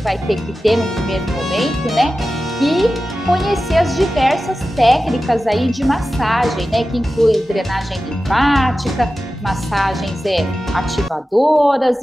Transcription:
Already playing: A#1 D#3
0.06 muted clean electric guitar stroke, ride bell
0.22 D#2 F3 F#3 A#3 C#4 F4
0.36 D#2 F3, muted clean electric guitar stroke, ride bell, claves
0.53 muted clean electric guitar stroke, snare
0.66 F#2 A#2 F#3 A#3 C#4 F4 F#4 A#4, ride bell, high conga
0.82 F#3, muted clean electric guitar stroke, claves
0.97 D#2, kick, ride bell, high conga, low conga
1.12 D#3 A#3 C#4 F4, kick
1.27 D#2 C#3 F#4 C#5, kick, snare, ride bell, claves
1.43 F#3, muted clean electric guitar stroke
1.57 D#2 F#3 A#3 C#4 F4, snare, ride bell, high conga
1.73 D#3, muted clean electric guitar stroke, kick, ride bell, claves
1.87 D#3 F#3 C#4 F4 A#4 D#5, muted clean electric guitar stroke, ride bell
2.04 C#2 C#3, muted clean electric guitar stroke
2.18 D#2 A#2 F#4 A#4, kick, open hi-hat, high conga, low conga, claves
2.33 D#3, muted clean electric guitar stroke
2.49 muted clean electric guitar stroke, ride bell
2.65 F3 F#3 A#3 C#4 F4, muted picked electric bass stroke
2.79 A#1 F#3, muted clean electric guitar stroke, ride bell, claves
2.96 muted clean electric guitar stroke, ride bell
3.09 F#2 F#3 A#3 C#4 F4, ride bell, high conga
3.13 F#4
3.25 F#2 F#3, muted clean electric guitar stroke, claves
3.40 D#2, kick, ride bell, high conga, low conga
3.55 A#2 D#3 A#3 C#4 F4 F#4 A#4, kick
3.70 F#2 C#3, kick, snare, ride bell, claves
3.86 C#2 F#3, muted clean electric guitar stroke
4.00 F#3 A#3 C#4 F4, kick, snare, ride bell, high conga
4.16 D#3, muted clean electric guitar stroke, kick, snare, high conga, claves
4.30 F#3 A#3 C#4 F4, ride bell
4.46 C#3, muted clean electric guitar stroke, muted picked electric bass stroke
4.60 A#1, kick, open hi-hat, high conga, low conga, claves
4.76 D#3, muted clean electric guitar stroke, ride bell
4.91 muted clean electric guitar stroke, ride bell
5.07 D#2 F3 F#3 A#3 C#4 F4, snare
5.21 D#2 F3, snare, ride bell, claves
5.38 muted clean electric guitar stroke
5.52 F#2 F#3 A#3 C#4 F4, ride bell, high conga
5.68 F#3, muted clean electric guitar stroke, claves
5.82 D#2, kick, open hi-hat, high conga, low conga
5.99 D#3 A#3 C#4 F4, kick
6.12 D#2 C#3, kick, ride bell, claves, shekere
6.29 F#3, muted clean electric guitar stroke
6.43 D#2 F#3 A#3 C#4 F4, snare, ride bell, high conga, shekere
6.58 D#3, muted clean electric guitar stroke, kick, snare, ride bell, claves, shekere
6.72 F#3 A#3 F4, muted clean electric guitar stroke, ride bell, low conga, shekere
6.88 C#2 C#3, muted clean electric guitar stroke
7.03 D#2, kick, open hi-hat, high conga, low conga, claves, shekere
7.19 D#3, muted clean electric guitar stroke, shekere
7.34 muted clean electric guitar stroke, ride bell, shekere
7.49 F3 F#3 A#3 C#4 F4, muted picked electric bass stroke
7.65 A#1, muted clean electric guitar stroke, snare, ride bell, claves, shekere
7.80 muted clean electric guitar stroke, snare, ride bell, shekere
7.95 F#3 A#3 C#4 F4, ride bell, high conga, shekere
8.11 F#2 F#3, muted clean electric guitar stroke, high conga, claves
8.25 D#2, kick, ride bell, high conga, low conga, shekere
8.41 D#3 A#3 C#4 F4, kick, shekere
8.55 F#2 C#3, kick, ride bell, claves, shekere
8.71 C#2 F#3, muted clean electric guitar stroke
8.86 F#3 A#3 C#4 F4, snare, ride bell, high conga, shekere
9.02 D#3, muted clean electric guitar stroke, kick, high conga, claves, shekere
9.16 F#3 A#3 C#4 F4, ride bell, shekere
9.32 C#3, muted picked electric bass stroke, muted clean electric guitar stroke
9.46 A#1, kick, open hi-hat, high conga, low conga, claves, shekere
9.62 D#3, muted clean electric guitar stroke, ride bell, shekere
9.76 muted clean electric guitar stroke, ride bell, high conga, shekere
9.92 D#2 F3 F#3 A#3 C#4 F4, snare
10.07 D#2 F3, muted clean electric guitar stroke, ride bell, claves, shekere
10.23 muted clean electric guitar stroke, snare, shekere
10.37 F#2 A#2 F#3 A#3 C#4 F4 F#4 A#4, ride bell, high conga, shekere
10.53 F#3, muted clean electric guitar stroke, claves
10.67 D#2, kick, ride bell, high conga, low conga, shekere
10.83 D#3 A#3 C#4 F4, kick, shekere
10.97 D#2 C#3 F#4 C#5, kick, ride bell, claves, shekere

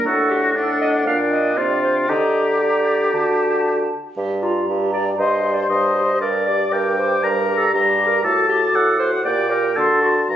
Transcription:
0.05 A2 D4 F#4 A4 F#5
0.30 G4
0.55 D4 A4 F#5
0.81 D#5
1.06 A#2 D4 F5 G5
1.31 D#5
1.56 C3 D4 F4 D5 G5
1.83 C5
2.09 D3 G4 D#5 A#5
2.61 G4 D5 A#5
3.13 D3 F#4 A5
4.16 G2 G4
4.42 F4 G4 A#5
4.68 G2 G4
4.93 G4 D5 A#5
5.19 G2 G4 C5 D#5 C6
5.44 G4 C6
5.53 D5
5.69 G2 C5 D#5
5.95 G4 C6
6.04 C5
6.21 G2 A#4 D5
6.47 G4 D5 D6
6.72 G2 A#4 G5
6.98 G4 C5 D6
7.24 G2 A#4 A#5
7.49 G4 D6
7.57 A4
7.73 G2 G4 A#5
7.99 G4 D6
8.07 A#4
8.24 A2 F#4 A4 A5 D6
8.49 F#4 G4 D6
8.74 A2 A4 F#5
8.99 F#4 C5 D6
9.24 A#2 G4 D5 G5 D6
9.50 G4 A#4 D6
9.76 D3 F#4 A4 A5 C6
10.02 F#4 C6
10.28 G2 F#4 A#5

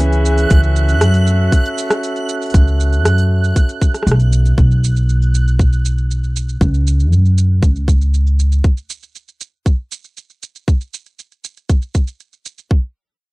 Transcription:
Already playing: C#2 C#3 E3 B3 C#4 G#4 B4 E5 F#6
0.00 C#4, shaker
0.12 open hi-hat, shaker
0.25 shaker
0.38 open hi-hat, shaker
0.50 C#2 F#4 A4, kick, open hi-hat, shaker
0.63 shaker
0.76 shaker
0.89 open hi-hat, shaker
1.01 F#2, cross-stick, open hi-hat, shaker
1.14 open hi-hat, shaker
1.27 shaker
1.52 kick, open hi-hat, shaker
1.65 shaker
1.78 shaker
1.90 cross-stick, open hi-hat, shaker
2.03 open hi-hat, shaker
2.16 open hi-hat, shaker
2.29 shaker
2.42 open hi-hat, shaker
2.46 open hi-hat
2.50 open hi-hat
2.54 C#2, kick, open hi-hat, shaker
2.68 shaker
2.80 shaker
2.93 open hi-hat, shaker
3.05 F#2, cross-stick, open hi-hat, shaker
3.18 open hi-hat, shaker
3.44 shaker
3.56 kick, open hi-hat, shaker
3.69 open hi-hat, shaker
3.81 kick, shaker
3.94 cross-stick, open hi-hat, shaker
4.03 cross-stick
4.07 B1, open hi-hat, shaker
4.11 cross-stick
4.20 open hi-hat, shaker
4.32 shaker
4.45 open hi-hat, shaker
4.58 B1, kick, shaker
4.71 shaker
4.84 shaker
4.96 shaker
5.09 shaker
5.22 shaker
5.35 shaker
5.48 shaker
5.59 kick, shaker
5.73 shaker
5.85 shaker
5.98 shaker
6.11 shaker
6.24 shaker
6.36 shaker
6.49 shaker
6.61 C#2, kick, shaker
6.74 shaker
6.87 shaker
7.00 shaker
7.12 F#2, shaker
7.25 shaker
7.38 shaker
7.62 C#2, kick, shaker
7.76 shaker
7.88 kick, shaker
8.01 shaker
8.14 shaker
8.27 shaker
8.39 shaker
8.52 shaker
8.64 kick, shaker
8.77 shaker
8.90 shaker
9.03 shaker
9.15 shaker
9.28 shaker
9.41 shaker
9.66 kick, shaker
9.92 shaker
10.04 shaker
10.17 shaker
10.30 shaker
10.43 shaker
10.56 shaker
10.68 kick, shaker
10.81 shaker
10.94 shaker
11.06 shaker
11.19 shaker
11.32 shaker
11.44 shaker
11.57 shaker
11.69 kick, shaker
11.82 shaker
11.94 kick, shaker
12.07 shaker
12.20 shaker
12.33 shaker
12.45 shaker
12.58 shaker
12.71 kick

